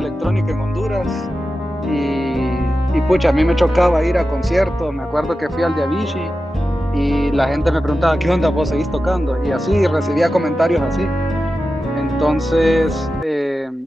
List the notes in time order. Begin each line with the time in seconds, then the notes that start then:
Already playing: D#3 G3 C4
0.00 D#4
0.24 G#1 G#2 G#3
0.50 G#1
0.80 C4
1.03 D#2 G3 A#3 C4 D#4
1.29 D#2 D#3 G#3
1.59 G#3
1.83 G3 A#3 C4 D#4
2.34 C2 C3 F#3 A#3 C4 D#4
2.60 C2
2.88 F#3 A#3 D#4
3.13 C2 C#4
3.39 B1 B2 A3 C#4 D#4
3.43 B3
3.67 A3 B3 C#4 D#4
3.94 A3
4.18 C#4 G#4 C5
4.44 A#1 A#3
4.71 A#1
5.00 A#3
5.23 F2 G#4 C5
5.49 F2 F3 C4
6.01 G#3 C#4 G#4 C5
6.54 F#1 F#2 E3 A#3 D#4
6.80 F#1
7.08 E3 A#3 D#4
7.34 C#2 G#3
7.60 C#2 C#3
7.88 E3 A#3 D#4
8.13 F#3
8.40 D#3 G#3 C#4
8.63 B1 B2 D#4 F4 G#4 C#5
8.67 G#3 D#5
8.92 B1
9.19 B3
9.45 F#2 D#3 G#3 A#3 C#4
9.71 F#2 G#3
9.97 G#3 D#4 G#4 C#5 D#5
10.25 D#3 G#3 B3 C#4
10.75 F#1 F#2 E3 A3 C#4 E4 G#4 A4 C#5
10.81 E5
11.03 F#1
11.30 E3 A3 C#4 E4
11.56 C#2 D#4
11.79 B1 B2 D#3 F#4 A4 C#5
11.84 A3 C#4 D#5
12.09 D#3 A3 C#4
12.37 B3
12.62 F3 G#3 C4
12.85 C#2 C#3 F4 G#4 C5
12.90 C4 D#5
13.14 C#2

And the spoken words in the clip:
electrónica en Honduras y, pucha, a mí me chocaba ir a conciertos, me acuerdo que fui al de y la gente me preguntaba, ¿qué onda vos seguís tocando? Y así recibía comentarios así. Entonces, eh,